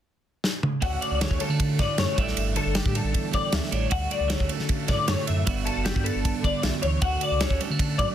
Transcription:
0.44 snare
0.63 mid tom
0.82 clean electric guitar D2 D3 A3 C#4 F#4 F#5, sub bass D2, kick, ride
1.01 clean electric guitar D5, ride
1.11 sub bass C#2
1.21 clean electric guitar D3 C#4 C#5, snare, ride
1.31 sub bass D2, kick
1.40 clean electric guitar G3 A4, ride
1.49 sub bass D3, clean electric guitar A3
1.60 kick, ride
1.79 sub bass F#2, clean electric guitar A2 C#4 D5, kick, snare, ride
1.98 sub bass F#2, clean electric guitar A3 C#5, snare, ride
2.15 sub bass A1, clean electric guitar A2 D3 G3 A3 D4 E5, kick, ride
2.28 snare
2.37 sub bass G1, ride
2.55 clean electric guitar D3 A3 A4, ride
2.66 sub bass G1
2.75 clean electric guitar G3 G4, snare, ride
2.86 sub bass A2, kick
2.95 clean electric guitar A4, ride
3.04 sub bass A1
3.12 clean electric guitar E2 A3, kick, ride
3.32 sub bass A1, clean electric guitar G3 D5, kick, ride
3.52 sub bass D2, clean electric guitar E5, snare, ride
3.63 snare
3.71 sub bass A1, clean electric guitar A2 D4 C#5, ride
3.89 clean electric guitar D2 F#4 F#5, sub bass D2, kick, ride
4.11 clean electric guitar D5, ride
4.20 sub bass C#2
4.28 clean electric guitar D3 C#4 C#5, snare, ride
4.40 sub bass D2, kick
4.48 clean electric guitar A3 A4, ride
4.59 sub bass D3, snare
4.69 kick, ride
4.87 sub bass F#2, clean electric guitar A2 C#4 D5, kick, snare, ride
5.08 sub bass F#2, clean electric guitar A3 C#5, snare, ride
5.27 sub bass F#2, clean electric guitar E5, ride
5.45 sub bass G1, clean electric guitar G2 D3 B3 D4, kick, ride
5.49 clean electric guitar F#4
5.65 clean electric guitar A4, ride
5.77 sub bass F#1
5.84 clean electric guitar D3 D4 G4, snare, ride
5.96 sub bass G2, kick
6.04 clean electric guitar B3 A4, ride
6.15 sub bass G1
6.25 kick, ride
6.43 sub bass G1, clean electric guitar D3 D4 D5, kick, ride
6.63 sub bass B1, clean electric guitar F#2 E5, snare, ride
6.82 sub bass D2, clean electric guitar E2 C#5, ride
7.02 clean electric guitar D2 F#4 F#5, sub bass D2, kick, ride
7.21 clean electric guitar D5, ride
7.31 sub bass C#2
7.40 clean electric guitar D3 C#4 C#5, snare, ride
7.50 sub bass D2, kick
7.60 clean electric guitar G3 A4, ride
7.70 sub bass D3, clean electric guitar A3
7.79 kick, ride
7.98 sub bass F#2, clean electric guitar F#2 D5, kick, ride

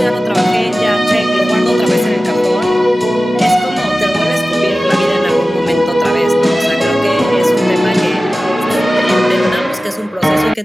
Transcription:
Already playing: fingered electric bass B1, upright piano B2 F#3 D#4 F#4 A4, steel-string acoustic guitar B2 B3 D#4 A4, tonewheel organ D#3 F#3 A3 B3 F#4, violin section B4
0.35 upright piano F#3, steel-string acoustic guitar B3, violin section F#5, snare, closed hi-hat
0.72 fingered electric bass A1, upright piano F#4, violin section D#5, closed hi-hat
1.11 fingered electric bass B1, steel-string acoustic guitar B2 A4, upright piano B2, tonewheel organ F#3, kick, closed hi-hat
1.49 upright piano F#3, steel-string acoustic guitar D#4, closed hi-hat
1.68 fingered electric bass B1, violin section B4, closed hi-hat
1.86 upright piano A3, steel-string acoustic guitar B3, snare, closed hi-hat
2.25 fingered electric bass B1, upright piano D#4, steel-string acoustic guitar A4, violin section B4, closed hi-hat
2.44 closed hi-hat
2.62 steel-string acoustic guitar D#4, upright piano F#4, kick, closed hi-hat
3.01 fingered electric bass B1, upright piano A3, closed hi-hat
3.39 upright piano F#3, steel-string acoustic guitar B3, violin section F#5, snare, closed hi-hat
3.76 fingered electric bass D#2, upright piano D#4, violin section D#5, closed hi-hat
4.13 fingered electric bass E2, tonewheel organ C#3 E3 G#3 E4, steel-string acoustic guitar E3 B4, upright piano E3, kick, closed hi-hat, riser
4.53 upright piano B3, steel-string acoustic guitar G#4, closed hi-hat
4.72 fingered electric bass E2, violin section C#5
4.91 steel-string acoustic guitar C#4, upright piano G#4, snare, closed hi-hat
5.28 fingered electric bass E2, upright piano B3, steel-string acoustic guitar B4, violin section B4, kick, closed hi-hat
5.66 upright piano E3, steel-string acoustic guitar G#4, kick, closed hi-hat
6.05 fingered electric bass E2, upright piano G#4, kick, closed hi-hat
6.42 upright piano B3, steel-string acoustic guitar C#4, violin section E5, snare, closed hi-hat
6.81 fingered electric bass A1, upright piano G#4, violin section C#5, closed hi-hat
7.19 fingered electric bass B1, upright piano B2, steel-string acoustic guitar B2 A4, tonewheel organ D#3 F#3 A3 B3 F#4, violin section B4, kick, closed hi-hat
7.57 upright piano F#3, steel-string acoustic guitar D#4, violin section A4, closed hi-hat
7.76 fingered electric bass B1, closed hi-hat
7.94 steel-string acoustic guitar B3, upright piano D#4, snare, closed hi-hat
8.33 fingered electric bass B1, upright piano F#4, steel-string acoustic guitar A4, violin section C#5, closed hi-hat
8.70 steel-string acoustic guitar D#4, upright piano D#4, violin section D#5, kick, closed hi-hat
9.09 fingered electric bass B1, upright piano F#4, closed hi-hat
9.47 kick, crash
10.22 fingered electric bass D#2, steel-string acoustic guitar D#3, upright piano D#3, tonewheel organ A4 D#5 F#5 C#6, kick, crash
10.43 upright piano A3

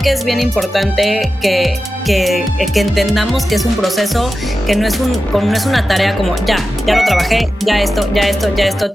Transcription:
Already playing: string section G2 G3 D4 A4, violin section F5, riser
0.00 kick
0.21 violin section D5, closed hi-hat
0.42 kick
0.52 shaker
0.62 closed hi-hat, shaker
0.83 string section C4, violin section G5, kick
1.03 closed hi-hat
1.24 kick
1.44 violin section G5, closed hi-hat
1.65 kick
1.75 shaker
1.85 closed hi-hat
2.06 kick
2.26 violin section A5, closed hi-hat, shaker
2.47 kick
2.68 kick, closed hi-hat
2.88 violin section F5, kick
3.09 kick, closed hi-hat
3.29 kick
3.40 kick
3.50 violin section D5, kick, closed hi-hat
3.60 kick
3.70 snare
3.84 snare
3.98 snare
4.11 wobble bass G1, string section G3 A3 D4, kick, crash, impact
4.32 closed hi-hat
4.42 wobble bass G1
4.73 closed hi-hat
4.83 wobble bass G1
4.94 wobble bass D2, snare, clap
5.04 shaker
5.14 closed hi-hat
5.25 wobble bass G1
5.35 wobble bass G2
5.55 open hi-hat, shaker
5.76 kick
5.96 closed hi-hat
6.17 wobble bass A1
6.37 closed hi-hat
6.58 wobble bass F1, snare, clap
6.79 wobble bass G1, closed hi-hat
7.09 kick, shaker
7.20 wobble bass A1, open hi-hat, shaker
7.40 wobble bass G1, string section C4, kick
7.61 closed hi-hat
7.71 wobble bass G1
8.02 closed hi-hat
8.12 wobble bass G1
8.22 wobble bass D2, snare, clap
8.33 shaker
8.43 closed hi-hat
8.53 wobble bass G1
8.64 wobble bass G2

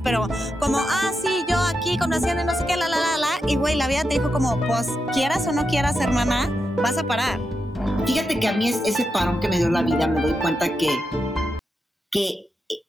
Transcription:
0.05 upright bass B1, nylon-string guitar B3 E4 G#4
0.29 upright bass A1, nylon-string guitar C4 E4 A4, steel pan E5
0.66 upright bass A2, nylon-string guitar C4 E4 A4
0.77 steel pan G5
1.01 nylon-string guitar C4 E4 A4
1.26 steel pan A5
1.50 upright bass G1, nylon-string guitar C4 E4 A4
1.74 upright bass A1, steel pan A5
1.98 upright bass E2
2.12 nylon-string guitar C4 E4 A4
2.22 upright bass D2, nylon-string guitar D4 F4 A4, steel pan G5
2.48 steel pan F5
2.59 upright bass D3, nylon-string guitar D4 F4 C5
2.95 nylon-string guitar D4 F4 A4, steel pan D5
3.03 steel pan D5
3.11 steel pan D5
3.19 steel pan D5
3.25 steel pan D5
3.34 steel pan D5
3.42 upright bass C2, nylon-string guitar D4 F4 A4, steel pan D5
3.48 steel pan D5
3.56 steel pan D5
3.63 steel pan D5
3.67 upright bass D2, steel pan D5
3.79 steel pan D5
3.91 upright bass D2
4.03 nylon-string guitar D4 F4 A4
4.14 upright bass B1, nylon-string guitar D#4 F#4 B4, steel pan B4
4.50 upright bass B2, nylon-string guitar D#4 F#4 B4
4.62 steel pan D#5
4.87 nylon-string guitar D#4 F#4 B4
5.08 steel pan F#5
5.34 upright bass A1, nylon-string guitar D#4 F#4 B4
5.58 upright bass B1, steel pan F#5
5.84 upright bass F#2
5.95 nylon-string guitar D#4 F#4 B4
6.05 upright bass G1, nylon-string guitar D4 G4 B4, steel pan E5
6.28 steel pan D5
6.42 upright bass G2, nylon-string guitar D4 G4 B4
6.78 nylon-string guitar D4 G4 B4, steel pan B4
7.26 upright bass F1, nylon-string guitar D4 G4 B4
7.51 upright bass G1
7.75 upright bass G1
7.87 nylon-string guitar D4 G4 B4
7.98 upright bass A1, nylon-string guitar C4 E4 A4
8.02 steel pan E5
8.34 upright bass A2, nylon-string guitar C4 E4 A4
8.47 steel pan G5
8.71 nylon-string guitar C4 E4 A4
8.95 steel pan A5
9.20 upright bass G1, nylon-string guitar C4 E4 C5
9.42 upright bass A1, steel pan A5
9.67 upright bass E2
9.79 nylon-string guitar C4 E4 A4
9.91 upright bass D2, nylon-string guitar D4 F4 A4, steel pan F5
10.16 steel pan G5
10.28 upright bass D3, nylon-string guitar D4 F4 C5
10.41 steel pan A5
10.65 nylon-string guitar D4 F4 A4
10.88 steel pan C6
11.12 upright bass C2, nylon-string guitar D4 F4 A4
11.36 upright bass D2, steel pan C6

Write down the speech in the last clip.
pero como, ah, sí, yo aquí conociendo y no sé qué, la, la, la, la, y güey, la vida te dijo como, pues quieras o no quieras, hermana, vas a parar. Fíjate que a mí es ese parón que me dio la vida, me doy cuenta que, que